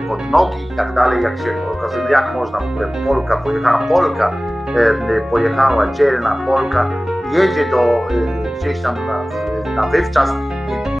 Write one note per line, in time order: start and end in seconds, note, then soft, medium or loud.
0.00 0.31 A#1 medium
0.00 0.15 F#3 medium
0.00 0.15 F#4 medium
0.00 0.16 A#4 medium
0.19 0.33 C#3 medium
0.19 0.33 C#4 medium
0.19 0.33 C#5 medium
0.35 1.15 C2 medium
0.35 0.64 F#3 medium
0.35 0.64 F#4 medium
0.35 0.64 A#4 medium
0.70 0.98 C3 medium
0.70 0.98 C4 medium
0.70 0.98 C5 medium
0.88 1.04 F#4 medium
1.04 1.33 C3 medium
1.04 1.33 C4 medium
1.04 1.20 G#4 medium
1.04 1.33 C5 medium
1.22 1.70 F#2 medium
1.22 1.29 G#4 medium
1.39 1.53 D#3 medium
1.39 1.53 D#4 medium
1.39 1.53 F#4 medium
1.39 1.76 A#4 medium
1.56 1.84 D#3 medium
1.56 1.85 D#4 medium
1.56 1.85 F#4 medium
1.73 2.54 F2 medium
1.73 1.91 C5 loud
1.90 2.19 C3 medium
1.90 2.19 C4 medium
1.90 2.19 C5 medium
1.90 2.39 D#5 loud
2.25 2.53 D#3 medium
2.25 2.54 D#4 medium
2.25 2.54 F4 medium
2.59 3.07 C2 medium
2.59 2.74 C3 medium
2.59 2.74 C4 medium
2.59 2.74 C5 medium
2.76 2.91 D#3 medium
2.76 2.91 D#4 medium
2.76 2.91 F4 medium
2.94 3.08 C3 medium
2.94 3.08 C4 medium
2.94 3.08 C5 medium
3.10 3.91 A#1 medium
3.10 3.39 D#3 medium
3.10 3.39 D#4 medium
3.10 3.39 F4 medium
3.45 3.74 C#3 medium
3.45 3.73 C#4 medium
3.45 3.74 C#5 medium
3.63 3.95 D#5 medium
3.80 4.08 C#3 medium
3.80 4.08 C#4 medium
3.80 4.09 C#5 medium
3.96 4.45 F2 medium
3.96 4.15 C#5 medium
4.14 4.28 F3 medium
4.14 4.29 F4 medium
4.14 4.29 G#4 medium
4.14 4.30 A#4 medium
4.31 4.60 F3 medium
4.31 4.60 F4 medium
4.31 4.84 G#4 medium
4.31 4.60 G#4 medium
4.48 5.29 C#2 medium
4.67 4.95 C#3 medium
4.67 4.95 C#4 medium
4.67 4.95 C#5 medium
4.83 5.16 C5 loud
5.00 5.29 F3 medium
5.00 5.29 F4 medium
5.00 5.29 G#4 medium
5.17 5.99 C#5 medium
5.35 5.67 G#1 medium
5.35 5.49 C#3 medium
5.35 5.49 C#4 medium
5.35 5.50 C#5 medium
5.53 5.66 F3 medium
5.53 5.67 F4 medium
5.53 5.67 G#4 medium
5.69 5.85 C#2 medium
5.69 5.83 C#3 medium
5.69 5.83 C#4 medium
5.69 5.84 C#5 medium
5.86 6.67 D#2 medium
5.86 6.15 F3 medium
5.86 6.15 F4 medium
5.86 6.15 G#4 medium
6.22 6.49 C#3 medium
6.22 6.50 C#4 medium
6.22 6.50 C#5 medium
6.38 6.72 F#4 medium
6.56 6.84 C#3 medium
6.56 6.84 C#4 medium
6.56 6.84 C#5 medium
6.71 7.20 F#2 medium
6.71 7.05 G#4 loud
6.90 7.04 F#3 medium
6.90 7.04 F#4 medium
6.90 7.04 A#4 medium
7.05 7.35 F#3 medium
7.05 7.35 F#4 medium
7.05 7.22 A#4 medium
7.05 7.35 A#4 medium
7.22 8.04 F2 medium
7.22 7.39 G#4 medium
7.40 7.69 C3 medium
7.40 7.69 C4 medium
7.40 8.57 A4 medium
7.40 7.70 C5 medium
7.76 8.04 F3 medium
7.76 8.04 F4 medium
7.76 8.04 A4 medium
8.09 8.42 C2 medium
8.09 8.24 C3 medium
8.09 8.24 C4 medium
8.09 8.24 C5 medium
8.26 8.41 F3 medium
8.26 8.41 F4 medium
8.26 8.41 A4 medium
8.44 8.60 D#2 medium
8.44 8.58 C3 medium
8.44 8.58 C4 medium
8.44 8.59 C5 medium
8.61 9.42 F2 medium
8.61 8.90 F3 medium
8.61 8.90 F4 medium
8.61 8.90 A4 medium
8.95 9.23 C3 medium
8.95 9.24 C4 medium
8.95 9.28 A4 medium
8.95 9.24 C5 medium
9.30 9.58 D#3 medium
9.30 9.59 D#4 medium
9.30 9.63 C5 medium
9.30 9.59 D#5 medium
9.47 9.95 C2 medium
9.65 9.79 C3 medium
9.65 9.79 C4 medium
9.65 9.97 A4 medium
9.65 9.79 C5 medium
9.82 10.10 F3 medium
9.82 10.10 F4 medium
9.82 10.10 F5 medium
9.99 10.79 C#2 medium
9.99 10.07 A4 medium
10.17 10.45 C#4 medium
10.17 10.65 G#4 medium
10.17 10.45 C#5 medium
10.17 10.45 C#6 medium
10.50 10.64 F3 medium
10.50 10.65 F4 medium
10.50 10.65 F5 medium
10.67 10.82 G#3 medium
10.67 10.82 G#4 medium
10.67 10.88 B4 medium
10.67 10.82 G#5 medium
10.85 10.99 G#1 loud
10.85 10.99 C#3 medium
10.85 10.99 C#4 medium
10.85 10.99 C#5 medium